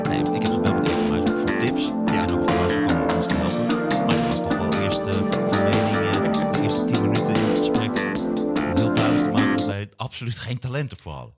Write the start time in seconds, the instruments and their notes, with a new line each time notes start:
Already playing: ambient pad A4 G5
0.04 slap bass G1, analog polysynth F3 A3 B3 D4, ambient pad F4 B4, kick, closed hi-hat
0.26 closed hi-hat
0.45 muted clean electric guitar stroke, closed hi-hat
0.65 slap bass G1, clean electric guitar A3 B3 F4, closed hi-hat
0.86 snare, closed hi-hat
1.07 closed hi-hat
1.26 clean electric guitar A3 B3 F4, kick, closed hi-hat
1.47 slap bass G2, closed hi-hat
1.66 analog polysynth F3 A3 C4 D4, ambient pad D4 A4 C5 F5, kick, closed hi-hat
1.88 closed hi-hat
2.07 slap bass D2, clean electric guitar A5, muted clean electric guitar stroke, kick, closed hi-hat
2.27 clean electric guitar C4 D4 F4, muted slap bass stroke, closed hi-hat
2.48 slap bass D2, clean electric guitar F5, snare, clap, closed hi-hat
2.69 slap bass A2, closed hi-hat
2.88 slap bass A1, clean electric guitar C4 D4 F4 D5, closed hi-hat
3.10 clap, closed hi-hat
3.28 slap bass C2, analog polysynth D#3 F3 A#3 D5, ambient pad D#3 A#4 D5 F5, kick, closed hi-hat, crash, tambourine
3.50 closed hi-hat, tambourine
3.69 clean electric guitar D4 D#4 F4 A#4, closed hi-hat
3.91 slap bass C2, closed hi-hat, tambourine
4.11 snare, closed hi-hat, tambourine
4.31 closed hi-hat, tambourine
4.50 analog polysynth D#3 G3 A3 D5, clean electric guitar D4 D#4 G4 A4, ambient pad A4 D5 G5, kick, closed hi-hat
4.72 slap bass F2, closed hi-hat, tambourine
4.92 kick, closed hi-hat, tambourine
5.12 snare, closed hi-hat, tambourine
5.32 slap bass F1, muted clean electric guitar stroke, closed hi-hat
5.52 slap bass F2, clean electric guitar D4 D#4 G4 A4, closed hi-hat, tambourine
5.73 snare, closed hi-hat, tambourine
5.93 slap bass F2, closed hi-hat, tambourine
6.12 clean electric guitar D4 D#4 G4 A4, closed hi-hat
6.34 slap bass D#2, closed hi-hat, tambourine
6.52 slap bass G1, analog polysynth F3 A3 B3 D4, ambient pad F4 B4, kick, closed hi-hat, tambourine
6.75 closed hi-hat, tambourine
6.93 clean electric guitar B3 F4 G4 A4, closed hi-hat
7.15 slap bass G1, closed hi-hat, tambourine
7.35 snare, closed hi-hat, tambourine
7.56 closed hi-hat, tambourine
7.75 clean electric guitar B3 F4 G4 A4, kick, closed hi-hat
7.96 slap bass G2, closed hi-hat, tambourine
8.14 analog polysynth F3 A3 C4 D4, ambient pad D4 C5 F5, kick, closed hi-hat, tambourine
8.37 closed hi-hat, tambourine
8.56 slap bass D2, muted clean electric guitar stroke, kick, closed hi-hat
8.76 clean electric guitar C4 D4 F4 A4, muted slap bass stroke, closed hi-hat, tambourine
8.97 slap bass D2, snare, closed hi-hat, tambourine
9.18 closed hi-hat, tambourine
9.37 slap bass G2, clean electric guitar C4 D4 F4 A4, closed hi-hat
9.58 closed hi-hat, tambourine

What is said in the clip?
Nee, ik heb gebeld met Erik van Muiswijk voor tips. Ja. En ook of die langs wil komen om ons te helpen. Maar die was toch wel eerst eh, van mening, eh, de eerste tien minuten in het gesprek... om heel duidelijk te maken dat wij absoluut geen talent ervoor hadden.